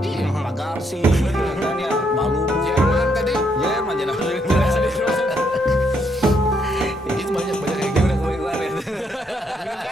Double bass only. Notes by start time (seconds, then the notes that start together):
Already playing: G2
0.17 G2
1.03 C2
2.20 C2
2.77 C2
4.50 C2
5.66 C2
6.23 C2
7.95 C2